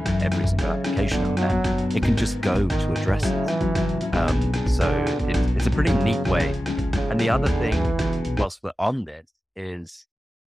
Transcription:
<<
  \new Staff \with { instrumentName = "Nylon-string guitar" } { \time 4/4 \key fis \minor \tempo 4 = 113 << { <e a cis'>8 <e a cis'>16 r16 <e a cis'>16 r16 <e a cis'>16 r16 <fis b d'>8 <fis b d'>16 <fis b d'>16 <fis b d'>8. <dis b dis'>16~ | <dis b dis'>8 <dis b dis'>16 r16 <dis b dis'>8. r16 <fis cis' e'>8 <fis cis' e'>16 <fis cis' e'>16 <fis cis' e'>8 <fis cis' e'>16 <b d' gis'>16~ | <b d' gis'>8 <b d' gis'>8 <b d' gis'>8. r16 <fis b d'>16 r16 <fis b d'>16 <fis b d'>16 <fis b>8. <eis gis cis'>16~ | <eis gis cis'>8 <eis gis cis'>8 <eis gis cis'>8 <eis gis cis'>8 <b d' gis'>16 r16 <b d' gis'>16 r16 <b d' gis'>8. <cis' e' gis'>16 | } \\ { fis,4 cis4 b,4 b,4 | gis,4 dis4 a,4 a,4 | b,4 b,4 b,4 fis,4 | cis4 gis,4 e4 b,4 | } >> }
  \new Staff \with { instrumentName = "Trombone" } { \clef bass \time 4/4 \key fis \minor r4 cis8. cis16 d8 fis4 r8 | r4 dis8. dis16 cis8 e4 r8 | r4 d8. d8 r8. cis8. cis16~ | cis16 r8. cis8. cis16 d8 e4 r8 | }
  \new Staff \with { instrumentName = "Upright bass" } { \clef bass \time 4/4 \key fis \minor fis,8. fis,16 fis4 fis,4 fis,8 r16 g,16 | gis,8. gis,16 gis,4 a,4 cis,8 r16 a,16 | b,,8. b,,16 b,4 b,,4 fis,8 r16 b,,16 | cis,8. cis,16 cis4 e,8 d,8 cis,8 b,,8 | }
  \new DrumStaff \with { instrumentName = "Drums" } \drummode { \time 4/4 <hh bd ss>16 hh16 <hh ss>16 bd16 <hh bd ss>8 <hh ss>16 <hh bd>16 <hh bd ss>16 hh16 <hh ss>16 <hh bd>16 <hh bd ss>16 hh16 hh16 <hh bd ss>16 | <hh bd ss>16 hh16 <hh ss>16 <hh bd>16 <hh bd ss>8 <hh ss>16 bd16 <hh bd ss>8 <hh ss>16 <hh bd>16 <hh bd ss>16 hh16 hh16 <bd ss>16 | <hh bd ss>16 hh16 <hh ss>16 bd16 <hh bd ss>8 <hh ss>16 <hh bd>16 <hh bd ss>16 hh16 <hh ss>16 <hh bd>16 <hh bd ss>16 hh16 hh16 <hh bd ss>16 | <hh bd ss>16 hh16 <hh ss>16 <hh bd>16 <hh bd ss>8 <hh ss>16 bd16 <hh bd ss>8 <hh ss>16 <hh bd>16 <hh bd ss>16 hh16 hh16 <bd ss>16 | }
>>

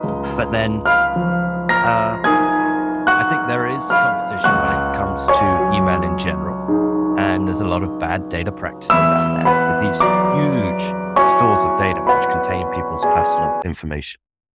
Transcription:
<<
  \new Staff \with { instrumentName = "Grand piano" } { \time 4/4 \key fis \major \tempo 4 = 54 <dis'' ais'' dis'''>8. <eis'' b'' eis'''>8. <ais'' eis''' ais'''>8 <gis'' dis''' gis'''>8. <fis'' cis''' fis'''>8. <eis'' b'' eis'''>8 | <fis'' cis''' fis'''>8. <cis'' gis'' cis'''>2~ <cis'' gis'' cis'''>16 r4 | <e'' b'' e'''>8 <b' fis'' b''>8 <d'' ais'' d'''>4 <cis'' gis'' cis'''>8. <b' fis'' b''>8. <gis' d'' gis''>8 | }
  \new Staff \with { instrumentName = "Grand piano" } { \time 4/4 \key fis \major cis,4 eis4 <dis' ais'>2 | cis,4 fis4 <dis' gis'>2 | e,4 fis4 <e' fis'>2 | }
>>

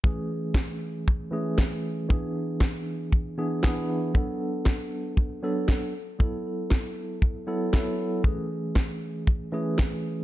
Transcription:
<<
  \new Staff \with { instrumentName = "Tine electric piano" } { \time 4/4 \key a \major \tempo 4 = 117 <e a cis' gis'>2~ <e a cis' gis'>8 <e a cis' gis'>4. | <e b d' gis'>2~ <e b d' gis'>8 <e b d' gis'>8 <e b d' gis'>4 | <fis b d' a'>2~ <fis b d' a'>8 <fis b d' a'>4 r8 | <fis b e' a'>2~ <fis b e' a'>8 <fis b e' a'>8 <fis b e' a'>4 |
<e a cis' gis'>2~ <e a cis' gis'>8 <e a cis' gis'>4. | }
  \new DrumStaff \with { instrumentName = "Drums" } \drummode { \time 4/4 bd4 <bd sn>4 bd4 <bd sn>4 | bd4 <bd sn>4 bd4 <bd sn>4 | bd4 <bd sn>4 bd4 <bd sn>4 | bd4 <bd sn>4 bd4 <bd sn>4 |
bd4 <bd sn>4 bd4 <bd sn>4 | }
>>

